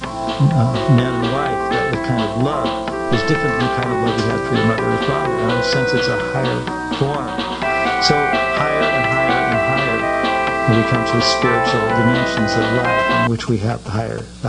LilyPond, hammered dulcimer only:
\new Staff \with { instrumentName = "Hammered dulcimer" } { \time 4/4 \tempo 4 = 126 <a c' e'>8 r16 <a c' e'>16 r16 <a c' e'>16 r8 <a c' e'>8 r16 <a c' g'>16 r16 <a c' g'>16 r8 | <a c' e'>8 r16 <a c' e'>16 r16 <a c' e'>16 r8 <a c' e'>8 r16 <a c' e'>16 r16 <a c' g'>16 r8 | <g c' e'>8 r16 <g c' e'>16 r16 <g c' e'>16 r8 <g c' e'>8 r16 <g c' e'>16 r16 <g c' e'>16 r8 | <fis b dis'>8 r16 <fis b dis'>16 r16 <fis b dis'>16 r8 <fis b dis'>8 r16 <fis b dis'>16 r16 <fis b dis'>16 r8 |
<a c' e'>8 r16 <a c' e'>16 r16 <a c' g'>16 r8 <a c' e'>8 r16 <a c' e'>16 r16 <a c' e'>16 r8 | <a c' e'>8 r16 <a c' e'>16 r16 <a c' e'>16 r8 <a c' e'>8 r16 <a c' e'>16 r16 <a c' e'>16 r8 | <g c' e'>8 r16 <g c' e'>16 r16 <g c' e'>16 r8 <g c' e'>8 r16 <g c' e'>16 r16 <g c' e'>16 r8 | }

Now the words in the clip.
uh, man and wife, that, that kind of love is different than the kind of love you had for your mother or father. And in a sense, it's a higher form. So higher and higher and higher and we come to spiritual dimensions of life in which we have the higher, the